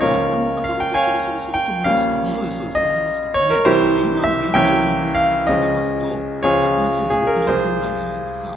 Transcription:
0.01 1.81 C#2 medium
0.01 1.81 F3 soft
0.01 1.82 A#3 soft
0.01 1.82 C#4 soft
0.01 0.61 F4 medium
0.01 0.61 A#4 medium
0.01 0.64 C#5 medium
0.64 0.80 F5 loud
0.80 0.96 G5 medium
0.94 1.51 C#5 medium
0.94 1.51 F5 medium
0.94 1.55 G#5 loud
1.54 1.85 G5 medium
1.84 3.61 A#1 medium
1.84 3.61 G3 soft
1.84 3.61 A#3 medium
1.84 3.61 C#4 soft
1.84 2.76 F5 loud
2.75 3.35 D#5 loud
3.34 3.50 C#5 loud
3.50 3.65 A#4 loud
3.65 4.53 C2 medium
3.65 4.53 E3 medium
3.65 4.53 G3 medium
3.65 4.53 C4 medium
3.65 4.22 E4 medium
3.65 4.22 G4 medium
3.65 4.25 C5 loud
4.24 4.53 E5 loud
4.54 5.45 C2 medium
4.54 5.45 E3 medium
4.54 5.45 A#3 medium
4.54 5.45 C#4 medium
4.54 5.13 C#5 medium
4.54 5.13 E5 medium
4.54 5.16 G5 loud
5.15 5.47 F5 loud
5.47 6.41 C#2 medium
5.47 6.41 F3 soft
5.47 6.41 G#3 medium
5.47 6.41 C#4 medium
5.47 6.43 D#5 loud
6.43 7.46 C#2 medium
6.43 7.46 F3 soft
6.43 7.46 G#3 medium
6.43 7.46 C#4 soft
6.43 7.08 F4 medium
6.43 7.08 G#4 medium
6.43 7.11 C#5 loud
7.10 7.29 G#4 medium
7.27 7.47 A#4 medium
7.47 8.55 C2 medium
7.47 8.55 F3 soft
7.47 8.55 G#3 soft
7.47 8.55 F4 medium
7.47 8.55 G#4 medium
7.47 8.55 C5 medium

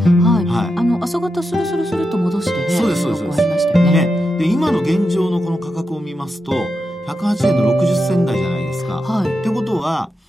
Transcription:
0.05 3.69 F3 medium
0.05 0.61 F4 medium
0.62 1.54 F4 medium
1.54 1.90 G4 medium
1.92 3.38 A4 loud
2.47 3.38 C5 loud
2.82 3.70 D4 soft
3.38 3.74 D5 loud
3.74 7.37 F3 medium
3.74 5.58 C5 loud
4.67 7.41 A4 medium
6.51 7.42 C5 medium
7.40 9.80 C3 medium
7.40 8.33 D5 loud
7.97 9.24 G4 soft
8.34 9.80 C5 medium
9.25 9.80 A4 medium

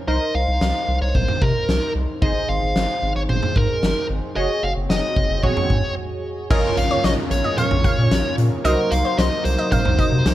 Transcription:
0.08 0.19 C2 loud
0.08 2.18 D#4 medium
0.08 2.18 A#4 medium
0.08 2.18 C5 medium
0.08 0.33 D#5 loud
0.35 0.46 C2 medium
0.35 0.98 F5 loud
0.48 0.59 C2 loud
0.61 0.73 C2 loud
0.61 snare loud
0.88 0.99 C2 loud
1.01 1.13 C2 loud
1.01 1.15 C#5 medium
1.15 1.26 C2 loud
1.15 1.42 C5 medium
1.15 kick medium
1.15 mid tom medium
1.28 mid tom medium
1.42 1.53 C3 loud
1.42 1.92 A#4 medium
1.42 kick medium
1.68 1.80 C2 loud
1.68 snare loud
1.95 2.07 C2 loud
2.22 2.33 G#1 loud
2.22 4.32 D#4 medium
2.22 4.32 G#4 medium
2.22 4.32 C5 medium
2.22 2.47 D#5 loud
2.22 kick loud
2.22 swell medium
2.49 2.60 G#1 medium
2.49 3.12 F5 loud
2.62 2.74 G#1 medium
2.76 2.87 G#1 loud
2.76 snare loud
3.02 3.14 G#1 loud
3.16 3.27 G#1 loud
3.16 3.21 C#5 medium
3.29 3.41 G#1 medium
3.29 3.57 C5 medium
3.29 mid tom medium
3.43 mid tom medium
3.56 3.67 G#2 loud
3.56 4.06 A#4 medium
3.56 kick medium
3.83 3.94 G#1 loud
3.83 snare loud
4.10 4.21 G#1 medium
4.36 4.48 F#1 loud
4.36 5.41 F#4 medium
4.36 5.41 G#4 medium
4.36 5.41 C#5 medium
4.36 4.64 D#5 loud
4.63 4.74 F#1 medium
4.63 4.70 F5 loud
4.77 4.88 F#1 loud
4.90 5.01 F#1 loud
4.90 5.43 D#5 medium
4.90 snare loud
5.16 5.28 F#1 medium
5.16 kick medium
5.30 5.41 F#1 medium
5.43 5.55 G#1 loud
5.43 6.48 F#4 medium
5.43 6.48 G#4 medium
5.43 6.48 C#5 medium
5.43 5.93 C#5 medium
5.43 kick medium
5.43 mid tom medium
5.57 mid tom medium
5.70 5.82 G#2 loud
5.70 kick medium
6.51 6.62 A#1 loud
6.51 8.63 C#3 medium
6.51 10.34 A#3 medium
6.51 8.61 C#4 medium
6.51 8.63 C#4 medium
6.51 8.61 F4 medium
6.51 8.63 F4 loud
6.51 8.61 A#4 medium
6.51 6.78 A#4 loud
6.51 8.61 C#5 medium
6.51 6.67 D#5 loud
6.51 kick loud
6.51 crash loud
6.51 downlifter medium
6.77 6.89 A#1 loud
6.77 7.02 F5 loud
6.77 closed hi-hat medium
6.91 6.99 C#5 medium
7.04 7.15 A#1 loud
7.04 7.12 C#5 medium
7.04 7.11 D#5 loud
7.04 snare loud
7.04 closed hi-hat medium
7.31 7.42 A#1 loud
7.31 7.56 C#5 loud
7.31 closed hi-hat medium
7.44 7.52 D#5 medium
7.58 8.34 C#5 medium
7.58 7.74 F5 medium
7.58 closed hi-hat medium
7.58 mid tom medium
7.71 7.82 A#1 medium
7.71 mid tom medium
7.84 7.92 F5 medium
7.84 kick medium
7.84 closed hi-hat medium
7.98 8.09 A#2 loud
8.11 8.23 A#1 loud
8.11 snare loud
8.11 closed hi-hat medium
8.38 8.49 A#2 loud
8.38 closed hi-hat medium
8.65 8.76 C2 loud
8.65 10.34 C3 medium
8.65 10.34 F#3 medium
8.65 10.34 D#4 medium
8.65 10.34 D#4 loud
8.65 10.34 F#4 medium
8.65 8.92 A#4 loud
8.65 10.34 A#4 medium
8.65 10.34 C5 medium
8.65 8.81 D#5 loud
8.65 closed hi-hat medium
8.91 9.03 C2 loud
8.91 9.19 F5 loud
8.91 closed hi-hat medium
9.05 9.13 C5 medium
9.18 9.30 C2 loud
9.18 9.26 C5 medium
9.18 9.43 D#5 loud
9.18 snare loud
9.18 closed hi-hat medium
9.45 9.56 C2 loud
9.45 9.70 C5 loud
9.45 closed hi-hat medium
9.59 9.67 D#5 medium
9.72 10.34 C5 medium
9.72 9.88 F5 medium
9.72 kick medium
9.72 closed hi-hat medium
9.72 mid tom medium
9.85 9.97 C2 loud
9.85 mid tom medium
9.99 10.07 D#5 medium
9.99 kick medium
9.99 closed hi-hat medium
10.12 10.23 C3 medium
10.25 10.34 C2 loud
10.25 snare loud
10.25 closed hi-hat medium

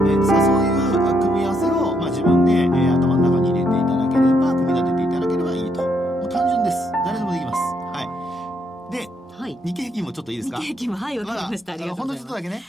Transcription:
0.00 2.22 C2 soft
0.00 2.29 G2 soft
0.00 0.68 G3 soft
0.00 0.30 A4 medium
0.00 2.30 A#4 soft
0.29 1.33 E4 soft
0.29 0.92 G4 soft
0.93 1.61 F4 soft
1.61 2.26 E4 soft
2.24 6.91 F2 soft
2.24 4.66 F4 soft
2.72 7.37 C3 soft
3.19 7.84 F3 soft
3.66 8.31 A3 soft
4.15 8.80 C4 soft
4.68 9.33 F4 soft
5.22 9.87 A4 soft
5.79 10.44 C5 soft
6.35 10.64 F5 soft
6.94 10.64 A5 soft
7.53 10.64 C6 soft

